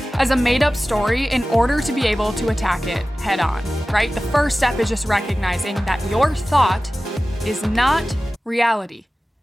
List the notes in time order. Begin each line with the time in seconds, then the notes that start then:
Already playing: D#3 G#3 C4
0.02 closed hi-hat, shaker
0.13 G#1, kick, clap, closed hi-hat, shaker
0.25 G#3 C4 D#4 C5 G#5, finger snap
0.37 G#1, open hi-hat, shaker
0.49 G#1, closed hi-hat, shaker
0.60 D#1 G3 A#3 D#4 F4 A#4 D#5, kick, closed hi-hat, shaker
0.84 D#1, open hi-hat, shaker
0.95 G3 D#4 F4 A#4 F5, shaker
1.07 D#1, kick, clap, closed hi-hat, shaker
1.19 closed hi-hat
1.31 D#1, open hi-hat, shaker
1.42 G3 D#4 F4 A#4 G5, closed hi-hat, shaker
1.54 D#1, kick, closed hi-hat, shaker
1.77 D#1 G3 D#4 F4 A#4 G5, open hi-hat, shaker
1.89 closed hi-hat, shaker
2.01 D#1, kick, clap, closed hi-hat, shaker
2.13 G3 D#4 F4 A#4 G5, finger snap
2.24 D#1, open hi-hat, shaker
2.36 D#1, closed hi-hat, shaker
2.48 D#1 G3 D#4 F4 D#5, kick, closed hi-hat, shaker
2.71 D#1, open hi-hat, shaker
2.83 G3 D#4 F4 A#4 F5, finger snap, closed hi-hat, shaker
2.95 D#1, kick, clap, closed hi-hat, shaker
3.07 closed hi-hat
3.18 D#1, open hi-hat, shaker
3.30 G3 D#4 F4 A#4 G5, closed hi-hat, shaker
3.42 A#1, kick, closed hi-hat, shaker
3.65 D#2 G3 D#4 F4 A#4 G5, open hi-hat, shaker
3.77 closed hi-hat, shaker
3.89 D#1, kick, clap, closed hi-hat, shaker
4.00 G3 D#4 F4 A#4 G5, finger snap
4.12 D#1, open hi-hat, shaker
4.23 A#1, closed hi-hat, shaker
4.35 F1 F3 G#3 C4, kick, closed hi-hat, ride, shaker
4.59 F1, open hi-hat, ride, shaker
4.71 G#3 F4 G4 C5 G5, closed hi-hat, shaker
4.82 F1, kick, clap, closed hi-hat, ride, shaker
4.94 closed hi-hat
5.06 F1, open hi-hat, ride, shaker
5.18 G#3 F4 G4 C5 G#5, closed hi-hat, shaker
5.29 F1, kick, closed hi-hat, ride, shaker
5.52 F1 G#3 F4 G4 C5 G#5, open hi-hat, ride, shaker
5.65 shaker
5.76 F1, kick, clap, closed hi-hat, ride, shaker
5.88 G#3 F4 G4 C5 G#5, finger snap
5.99 F1, open hi-hat, ride, shaker
6.11 F1, closed hi-hat, shaker
6.23 F1 G#3 F4 G4 C5 F5, kick, closed hi-hat, ride, shaker
6.46 F1, open hi-hat, ride, shaker
6.58 G#3 F4 G4 C5 G5, closed hi-hat, shaker
6.70 F1, kick, clap, closed hi-hat, ride, shaker
6.82 closed hi-hat
6.93 F1, open hi-hat, ride, shaker
7.05 G#3 F4 G4 C5 G#5, closed hi-hat, shaker
7.17 F1, kick, closed hi-hat, ride, shaker
7.40 F1 G#3 F4 G4 C5 G#5, open hi-hat, ride, shaker
7.52 closed hi-hat, shaker
7.64 F1, kick, clap, closed hi-hat, ride, shaker
7.75 G#3 F4 G4 C5 G#5, finger snap
7.87 F1, open hi-hat, ride, shaker
7.99 F1, closed hi-hat, shaker
8.10 C#2 C#3 G#3 C#4 F4 C#5 F5, kick, closed hi-hat, ride, shaker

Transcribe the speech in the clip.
as a made up story in order to be able to attack it head on, right? The first step is just recognizing that your thought is not reality,